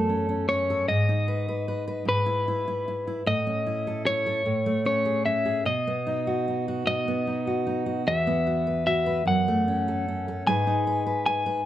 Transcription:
Already playing: steel-string acoustic guitar F#2 A3, clean electric guitar A4
0.09 steel-string acoustic guitar C#4
0.29 steel-string acoustic guitar C#4
0.49 steel-string acoustic guitar C#4, clean electric guitar C#5
0.70 steel-string acoustic guitar A4
0.88 steel-string acoustic guitar G#2, clean electric guitar D#5
1.09 steel-string acoustic guitar D#4
1.28 steel-string acoustic guitar B4
1.48 steel-string acoustic guitar B4
1.68 steel-string acoustic guitar B4
1.88 steel-string acoustic guitar B4
2.05 steel-string acoustic guitar G#2, clean electric guitar B4
2.26 steel-string acoustic guitar E4
2.48 steel-string acoustic guitar E4
2.68 steel-string acoustic guitar E4
2.88 steel-string acoustic guitar E4
3.07 steel-string acoustic guitar E4
3.26 steel-string acoustic guitar A2, clean electric guitar D#5
3.47 steel-string acoustic guitar C#4
3.67 steel-string acoustic guitar E4
3.87 steel-string acoustic guitar A4
4.07 steel-string acoustic guitar E4, clean electric guitar C#5
4.26 steel-string acoustic guitar A4
4.46 steel-string acoustic guitar A2
4.66 steel-string acoustic guitar A3
4.85 steel-string acoustic guitar C#4, clean electric guitar C#5
5.05 steel-string acoustic guitar G#4
5.26 steel-string acoustic guitar C#4, clean electric guitar E5
5.45 steel-string acoustic guitar G#4
5.65 steel-string acoustic guitar B2, clean electric guitar D#5
5.87 steel-string acoustic guitar B3
6.07 steel-string acoustic guitar D#4
6.27 steel-string acoustic guitar F#4
6.48 steel-string acoustic guitar D#4
6.68 steel-string acoustic guitar F#4
6.87 steel-string acoustic guitar B2, clean electric guitar D#5
7.08 steel-string acoustic guitar B3
7.27 steel-string acoustic guitar D#4
7.47 steel-string acoustic guitar F#4
7.67 steel-string acoustic guitar D#4
7.86 steel-string acoustic guitar F#4
8.06 steel-string acoustic guitar E2, clean electric guitar E5
8.27 steel-string acoustic guitar B3
8.47 steel-string acoustic guitar F#4
8.67 steel-string acoustic guitar B4
8.87 steel-string acoustic guitar F#4, clean electric guitar E5
9.06 steel-string acoustic guitar B4
9.25 steel-string acoustic guitar F#2, clean electric guitar F#5
9.48 steel-string acoustic guitar A3
9.68 steel-string acoustic guitar C#4
9.88 steel-string acoustic guitar A4
10.08 steel-string acoustic guitar C#4
10.28 steel-string acoustic guitar A4
10.47 steel-string acoustic guitar G#2 G#3 D#4 B4, clean electric guitar G#5
10.67 steel-string acoustic guitar D#4
10.87 steel-string acoustic guitar B4
11.07 steel-string acoustic guitar B4
11.26 steel-string acoustic guitar B4, clean electric guitar G#5
11.46 steel-string acoustic guitar B4

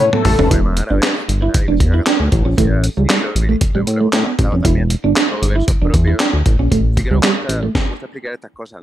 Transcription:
0.13 clean electric guitar B3, analog polysynth A4, mid tom
0.25 analog synth bass A1, muted clean electric guitar stroke, mid tom, open hi-hat
0.39 analog synth bass F1, clean electric guitar C#4, floor tom
0.51 analog synth bass E1, clean electric guitar E4, kick, closed hi-hat
0.77 muted clean electric guitar stroke, closed hi-hat
0.90 analog synth bass G1, clean electric guitar D4
1.03 clean electric guitar D4, snare, clap, closed hi-hat
1.28 analog synth bass G1, muted clean electric guitar stroke, closed hi-hat
1.42 clean electric guitar E4
1.54 kick, closed hi-hat
1.68 analog synth bass E1, clean electric guitar D4
1.80 analog synth bass E2, muted clean electric guitar stroke, kick, closed hi-hat
1.94 clean electric guitar E4
2.06 clean electric guitar D4, snare, clap, closed hi-hat
2.20 analog synth bass D2
2.32 analog synth bass A1, muted clean electric guitar stroke, kick, closed hi-hat
2.45 analog synth bass A#1, clean electric guitar C#4
2.58 analog synth bass A1, clean electric guitar A3, kick, closed hi-hat
2.84 muted clean electric guitar stroke, closed hi-hat
2.97 analog synth bass C#2, clean electric guitar G3
3.09 clean electric guitar G3, snare, clap, closed hi-hat
3.35 analog synth bass A1, muted clean electric guitar stroke, closed hi-hat
3.49 clean electric guitar A3
3.61 kick, closed hi-hat
3.75 analog synth bass A1, clean electric guitar G3
3.87 analog synth bass A2, muted clean electric guitar stroke, closed hi-hat
4.01 clean electric guitar A3
4.13 analog synth bass A2, snare, clap, closed hi-hat
4.26 clean electric guitar B3
4.39 analog synth bass A1, muted clean electric guitar stroke, kick, closed hi-hat
4.52 analog synth bass F1, clean electric guitar C#4
4.65 analog synth bass E1, clean electric guitar E4, kick, closed hi-hat
4.90 muted clean electric guitar stroke, closed hi-hat
5.04 analog synth bass G1, clean electric guitar D4
5.16 clean electric guitar D4, snare, clap, closed hi-hat
5.42 analog synth bass G1, muted clean electric guitar stroke, closed hi-hat
5.56 clean electric guitar E4
5.68 kick, closed hi-hat
5.82 analog synth bass E1, clean electric guitar D4
5.94 analog synth bass E2, muted clean electric guitar stroke, kick, closed hi-hat
6.07 clean electric guitar E4
6.19 clean electric guitar D4, snare, clap, closed hi-hat
6.33 analog synth bass D2
6.46 analog synth bass A1, muted clean electric guitar stroke, kick, closed hi-hat
6.59 analog synth bass A#1, clean electric guitar C#4
6.71 analog synth bass A1, clean electric guitar A3, kick, closed hi-hat
6.97 muted clean electric guitar stroke, kick, closed hi-hat
7.11 analog synth bass C#2, clean electric guitar G3
7.23 clean electric guitar G3, snare, clap, closed hi-hat
7.49 analog synth bass A1, muted clean electric guitar stroke, closed hi-hat
7.63 clean electric guitar A3
7.75 kick, snare

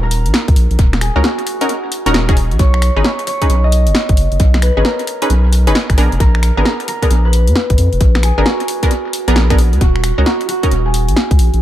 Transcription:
Already playing: sub bass D#1, harp D#4
0.03 harp A#4
0.11 open hi-hat
0.26 sub bass A#1, closed hi-hat
0.34 snare
0.48 sub bass C#2, kick, closed hi-hat
0.56 sub bass A#1, open hi-hat
0.71 sub bass A#1, closed hi-hat
0.79 sub bass D#1, kick, closed hi-hat
0.93 finger snap, snare
1.01 harp G#4, finger snap, open hi-hat
1.16 sub bass C#2, synth stab C#4 D#4 F#4 A#4
1.24 harp F#4, snare
1.39 closed hi-hat
1.47 open hi-hat
1.61 synth stab C#4 D#4 F#4 A#4, closed hi-hat
1.69 closed hi-hat
1.92 open hi-hat
2.06 sub bass D#1, synth stab C#4 D#4 F#4 A#4, closed hi-hat
2.14 snare
2.29 synth stab C#4 D#4 F#4 G#4, finger snap, kick, closed hi-hat
2.37 open hi-hat
2.51 sub bass B1, closed hi-hat
2.59 sub bass B1, harp C#5, kick, closed hi-hat
2.74 finger snap
2.82 finger snap, open hi-hat
2.96 sub bass G#1, synth stab C#4 D#4 G#4 B4
3.04 harp C#5, snare
3.19 closed hi-hat
3.27 harp C#5, open hi-hat
3.42 synth stab C#4 D#4 G#4 B4, kick, closed hi-hat
3.49 sub bass B1, closed hi-hat
3.64 harp D#5
3.72 open hi-hat
3.87 sub bass F#1, closed hi-hat
3.95 snare
4.09 sub bass G#1, kick, closed hi-hat
4.17 sub bass F#1, open hi-hat
4.32 sub bass F#1, closed hi-hat
4.40 sub bass B1, kick, closed hi-hat
4.54 finger snap, snare
4.62 harp B4, finger snap, open hi-hat
4.77 sub bass G#1, synth stab C#4 D#4 G#4 B4
4.85 harp A#4, snare
4.99 closed hi-hat
5.07 open hi-hat
5.22 synth stab C#4 D#4 G#4 B4, closed hi-hat
5.30 sub bass B1, closed hi-hat
5.53 open hi-hat
5.67 sub bass F#1, synth stab C#4 D#4 G#4 B4, closed hi-hat
5.75 snare
5.90 sub bass G#1, finger snap, kick, closed hi-hat
5.98 sub bass A#1, synth stab B3 D4 G#4 A#4, open hi-hat
6.12 sub bass F1, closed hi-hat
6.20 sub bass A#1, harp A#4, kick, closed hi-hat
6.35 finger snap
6.43 finger snap, open hi-hat
6.57 sub bass G#1, synth stab B3 D4 G#4 A#4
6.65 harp A#4, snare
6.80 closed hi-hat
6.88 harp A#4, open hi-hat
7.02 synth stab B3 D4 G#4 A#4, kick, closed hi-hat
7.11 sub bass A#1, closed hi-hat
7.25 harp B4
7.33 open hi-hat
7.47 sub bass F2, closed hi-hat
7.56 snare
7.70 sub bass G#1, kick, closed hi-hat
7.78 sub bass F2, open hi-hat
7.93 sub bass F1, closed hi-hat
8.01 sub bass A#1, kick, closed hi-hat
8.15 finger snap, snare
8.23 harp G#4, finger snap, open hi-hat
8.38 sub bass G#1, synth stab B3 D4 G#4 A#4
8.46 harp F#4, snare
8.60 closed hi-hat
8.68 open hi-hat
8.83 synth stab B3 D4 G#4 A#4, kick, closed hi-hat
8.91 closed hi-hat
9.13 open hi-hat
9.28 sub bass A#1, synth stab B3 D4 G#4 A#4, closed hi-hat
9.36 snare
9.50 synth stab B3 D4 G#4 A#4, finger snap, kick, closed hi-hat
9.59 open hi-hat
9.73 sub bass D2, closed hi-hat
9.81 sub bass D#1, harp F#4, kick, closed hi-hat
9.96 finger snap
10.04 finger snap, open hi-hat
10.18 sub bass C#2, synth stab C#4 D#4 F#4 A#4
10.26 harp F#4, snare
10.41 closed hi-hat
10.48 harp F#4, open hi-hat
10.63 synth stab C#4 D#4 F#4 A#4, kick, closed hi-hat
10.71 sub bass D#1, closed hi-hat
10.86 harp G#4
10.94 open hi-hat
11.08 sub bass A#1, closed hi-hat
11.16 snare
11.31 sub bass C#2, kick, closed hi-hat
11.39 sub bass A#1, open hi-hat
11.54 sub bass A#1, closed hi-hat

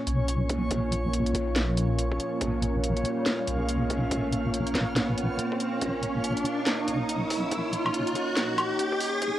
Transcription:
Already playing: ambient pad A#3 F4, synth texture C#4 C#5, riser
0.07 wobble bass B1, closed hi-hat
0.28 closed hi-hat
0.49 kick, closed hi-hat
0.71 wobble bass A#1, kick, closed hi-hat
0.92 closed hi-hat
1.14 closed hi-hat
1.26 closed hi-hat
1.35 wobble bass A#1, kick, closed hi-hat
1.56 snare, closed hi-hat
1.77 closed hi-hat
1.99 closed hi-hat
2.12 kick
2.20 closed hi-hat
2.41 wobble bass A#1, synth texture F5, kick, closed hi-hat
2.62 closed hi-hat
2.84 closed hi-hat
2.97 closed hi-hat
3.05 closed hi-hat
3.26 snare, closed hi-hat
3.47 wobble bass B1, closed hi-hat
3.69 closed hi-hat
3.90 kick, closed hi-hat
4.11 wobble bass A#1, kick, closed hi-hat
4.33 closed hi-hat
4.54 closed hi-hat
4.67 closed hi-hat
4.75 wobble bass A#1, kick, snare, closed hi-hat
4.96 snare, closed hi-hat
5.18 closed hi-hat
5.39 closed hi-hat
5.52 kick
5.60 closed hi-hat
5.81 wobble bass A#1, ambient pad D#4, synth texture C#5, kick, closed hi-hat
6.03 closed hi-hat
6.24 closed hi-hat
6.37 closed hi-hat
6.45 closed hi-hat
6.66 snare, clap, closed hi-hat
6.88 wobble bass B1, closed hi-hat
7.09 closed hi-hat
7.30 kick, open hi-hat
7.51 wobble bass A#1, kick, closed hi-hat
7.73 closed hi-hat
7.86 low woodblock
7.94 closed hi-hat
8.07 closed hi-hat
8.15 wobble bass A#1, kick, closed hi-hat
8.37 snare, clap, closed hi-hat
8.58 closed hi-hat, low woodblock
8.79 closed hi-hat
8.92 kick
9.00 open hi-hat
9.22 wobble bass A#1, kick, closed hi-hat

